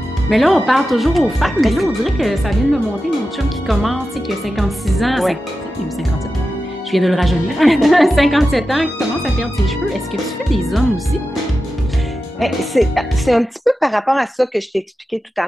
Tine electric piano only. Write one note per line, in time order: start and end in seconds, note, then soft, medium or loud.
0.00 0.20 F3 medium
0.00 0.20 A#3 medium
0.00 0.20 C4 medium
0.00 0.20 D#4 medium
0.00 0.20 G#4 medium
0.16 0.56 E3 medium
0.16 0.56 G#3 medium
0.16 0.57 B3 medium
0.16 0.57 D4 medium
0.16 0.57 G#4 medium
0.60 0.87 E3 medium
0.60 0.87 A#3 medium
0.60 0.88 B3 medium
0.60 0.88 D4 medium
0.60 0.88 G#4 medium
0.90 1.94 E3 medium
0.90 1.94 G#3 medium
0.90 1.94 B3 medium
0.90 1.94 D4 medium
0.90 1.95 G#4 medium
2.50 2.90 F#3 medium
2.50 2.90 A#3 medium
2.50 2.91 C#4 medium
2.50 2.91 D#4 medium
2.50 2.91 F#4 medium
2.94 3.21 F3 medium
2.94 3.22 A#3 medium
2.94 3.22 C#4 medium
2.94 3.23 D#4 medium
2.94 3.23 F#4 medium
3.23 4.27 F#3 medium
3.23 4.28 A#3 medium
3.23 4.28 C#4 medium
3.23 4.28 D#4 medium
3.23 4.29 F#4 medium
4.85 5.25 G#3 medium
4.85 5.25 A#3 medium
4.85 5.26 C#4 medium
4.85 5.26 E4 medium
4.85 5.27 G#4 medium
5.29 5.56 G#3 medium
5.29 5.56 A#3 medium
5.29 5.57 C#4 medium
5.29 5.57 E4 medium
5.29 5.58 G#4 medium
5.58 6.04 G#3 medium
5.58 6.04 A#3 medium
5.58 5.67 B3 medium
5.58 6.03 E4 medium
5.58 6.06 G#4 medium
5.66 6.02 C#4 medium
6.01 7.06 G3 medium
6.01 7.07 B3 medium
6.01 7.07 C#4 medium
6.01 7.08 E4 medium
6.01 7.08 F#4 medium
7.20 7.60 G#3 medium
7.20 7.60 B3 medium
7.20 7.61 D#4 medium
7.20 7.61 F#4 medium
7.20 7.61 A#4 medium
7.64 8.68 G#3 medium
7.64 8.69 B3 medium
7.64 8.69 D#4 medium
7.64 8.70 F#4 medium
7.64 7.73 G#4 medium
7.75 8.74 A#4 medium
8.83 9.48 G#3 medium
8.83 9.48 B3 medium
8.83 9.49 D#4 medium
8.83 9.49 F#4 medium
8.83 9.49 A#4 medium
9.56 9.96 G#3 medium
9.56 9.96 B3 medium
9.56 9.97 D4 medium
9.56 9.97 F4 medium
9.56 9.97 A#4 medium
10.00 11.04 G#3 medium
10.00 11.04 B3 medium
10.00 11.05 D4 medium
10.00 11.05 F4 medium
10.00 11.05 A#4 medium
11.18 11.83 G#3 medium
11.18 11.83 B3 medium
11.18 11.84 D4 medium
11.18 11.84 F4 medium
11.18 11.26 G#4 medium
11.27 11.88 A#4 medium
11.91 12.32 F3 medium
11.91 12.31 F#3 medium
11.91 12.31 C#4 medium
11.91 12.32 D#4 medium
11.91 12.32 A#4 medium
12.35 13.40 F3 medium
12.35 13.39 F#3 medium
12.35 13.40 C#4 medium
12.35 13.40 D#4 medium
12.35 13.40 A#4 medium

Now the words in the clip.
mais là, on parle toujours aux femmes, mais là, on dirait que ça vient de me monter, mon chum qui commence, tu sais, qui a 56 ans, ouais. 57, il a eu 57 je viens de le rajeunir, 57 ans, qui commence à perdre ses cheveux. Est-ce que tu fais des hommes aussi? Ben, c'est un petit peu par rapport à ça que je t'ai expliqué tout à